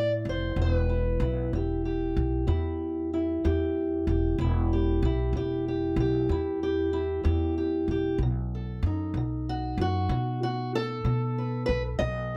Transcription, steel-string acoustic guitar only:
Already playing: A2 E4 A4 D5
0.29 C5
0.57 E2
0.61 B4
0.89 E4
1.22 E4
1.53 E2 G4
1.85 G4
2.47 E2 E4
3.14 E4
3.44 E2 G4
4.09 G4
4.39 E2 E4
4.73 G4
5.05 E4
5.36 E2 G4
5.68 G4
6.00 G4
6.30 E2 E4
6.63 G4
6.93 E4
7.24 E2 G4
7.58 G4
7.91 G4
8.23 B2
8.55 A4
8.86 D#4
9.17 B2
9.49 F#4
9.81 F#4
10.11 B2
10.43 F#4
10.75 A4
11.06 B2
11.38 B4
11.66 B4
11.99 B2 D#5

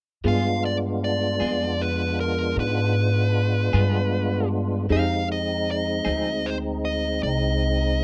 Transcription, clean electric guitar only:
0.24 G3 B3 F4 G#4
1.40 G3 B3 F4 G#4
3.73 G3 B3 F4 G#4
4.89 F3 C4 D#4 G#4
6.05 F3 C4 D#4 G#4

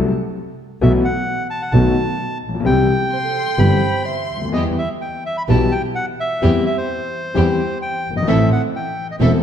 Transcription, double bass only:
0.81 B1
1.73 B1
2.42 A#1
2.65 C2
3.59 G1
4.30 D2
4.53 E2
5.49 B1
6.43 E2
7.36 E2
8.06 G1
8.27 A1
9.20 E1

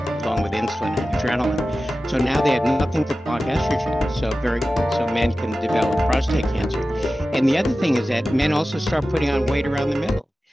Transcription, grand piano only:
0.08 D3 D4 D5
0.23 F3 F4 A4
0.53 A3 A4 C5
0.82 D#3 D#4 D#5
1.14 A3 A4 C5
1.44 D#3 D#4 D#5
1.59 A3 A4 C5
1.89 D3 D4 D5
2.04 F3 F4 A4
2.34 D3 D4 D5
2.49 D3 D4 D5
2.64 F3 F4 A4
2.95 A3 A4 C5
3.26 D#3 D#4 D#5
3.56 A3 A4 C5
3.86 D#3 D#4 D#5
4.01 A3 A4 C5
4.31 D3 D4 D5
4.46 F3 F4 A4
4.77 D3 D4 D5
4.92 D3 D4 D5
5.07 F3 F4 A4
5.38 A3 A4 C5
5.69 D#3 D#4 D#5
5.98 A3 A4 C5
6.28 D#3 D#4 D#5
6.43 A3 A4 C5
6.74 D3 D4
6.89 A3 A4
7.19 D3 D4
7.34 F3 F4
7.49 D4 D5
7.80 F#3 F#4
8.10 C4 C5
8.27 D#3 D#4
8.42 C3 C4
8.73 F#3 F#4
9.03 F3 F4
9.18 C#3 C#4
9.32 G#3 G#4
9.64 C#3 C#4
9.78 F3 F4
9.95 C#4 C#5

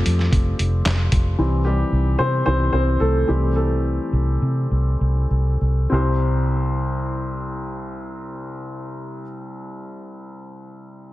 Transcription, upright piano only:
Already playing: F3 G3 A3 C4 G4
1.38 E3 G3 C4
1.65 G3 G4
2.19 C4 C5
2.46 E3 G3 C4 C5
2.73 C4 C5
3.00 A3 A4
3.28 E3 G3 A3 C4 G4
3.56 A3 A4
5.90 C2 C4 E4 G4
5.94 C5

